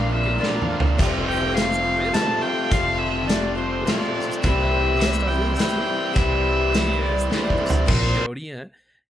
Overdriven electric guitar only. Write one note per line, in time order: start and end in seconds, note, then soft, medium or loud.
0.00 0.38 A#2 medium
0.00 0.39 D3 medium
0.00 0.39 A#3 medium
0.00 0.40 D4 medium
0.00 0.41 F4 medium
0.39 0.96 A#2 medium
0.39 0.96 D3 medium
0.39 0.96 A#3 medium
0.39 0.97 D4 medium
0.39 1.00 F4 medium
0.98 2.11 F2 medium
0.98 2.12 C3 medium
0.98 2.12 F3 medium
0.98 2.12 A3 medium
0.98 2.16 C4 medium
0.98 2.13 F4 medium
2.14 2.69 F2 medium
2.14 2.70 C3 medium
2.14 2.70 F3 medium
2.14 2.70 A3 medium
2.14 2.72 C4 medium
2.14 2.71 F4 medium
2.71 3.84 F2 medium
2.71 3.84 C3 medium
2.71 3.84 F3 medium
2.71 3.85 A3 medium
2.71 3.88 C4 medium
2.71 3.85 F4 medium
3.86 4.42 F2 medium
3.86 4.42 C3 medium
3.86 4.43 F3 medium
3.86 4.43 A3 medium
3.86 4.45 C4 medium
3.86 4.44 F4 medium
4.44 5.57 C3 medium
4.44 5.57 E3 medium
4.44 5.58 G3 medium
4.44 5.60 C4 medium
4.44 5.58 E4 medium
5.58 6.14 C3 medium
5.58 6.14 E3 medium
5.58 6.15 G3 medium
5.58 6.16 C4 medium
5.58 6.16 E4 medium
6.15 7.29 C3 medium
6.15 7.29 E3 medium
6.15 7.29 G3 medium
6.15 7.29 C4 medium
6.15 7.30 E4 medium
7.30 7.86 C3 medium
7.30 7.86 E3 medium
7.30 7.86 G3 medium
7.30 7.87 C4 medium
7.30 7.87 E4 medium
7.88 8.26 A#2 medium
8.17 8.26 F3 medium